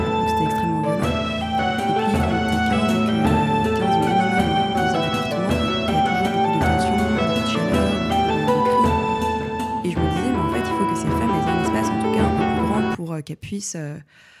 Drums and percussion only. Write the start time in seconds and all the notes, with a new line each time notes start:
0.09 frame drum
0.46 frame drum
0.84 frame drum
1.02 riq, frame drum
1.40 frame drum
1.59 frame drum
1.78 riq
2.14 riq, frame drum
2.51 riq, frame drum
2.69 frame drum
2.89 riq
3.25 riq, frame drum
3.63 riq, frame drum
3.81 frame drum
4.02 riq
4.38 riq, frame drum
4.77 riq
4.94 frame drum
5.12 riq, frame drum
5.33 riq
5.49 riq, frame drum
5.87 riq, frame drum
6.05 frame drum
6.25 riq
6.61 riq, frame drum
6.97 riq, frame drum
7.15 frame drum
7.36 riq
7.72 riq, frame drum
8.10 riq, frame drum
8.27 frame drum
8.48 riq
8.84 riq, frame drum
9.21 riq, frame drum
9.41 frame drum
9.59 riq, frame drum
9.97 frame drum
10.16 frame drum
10.52 frame drum
10.71 frame drum
10.89 frame drum
11.07 frame drum
11.27 frame drum
11.64 frame drum
11.83 frame drum
12.01 frame drum
12.19 frame drum
12.37 frame drum
12.74 frame drum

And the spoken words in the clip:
Donc c'était extrêmement violent. Et puis quand t'es 15 et que 15 au minimum hein, dans un appartement, il y a toujours beaucoup de tension, beaucoup de chaleur, beaucoup de, de cris. Et je me disais, mais en fait, il faut que ces femmes elles aient un espace, en tout cas un peu plus grand, pour qu'elles puissent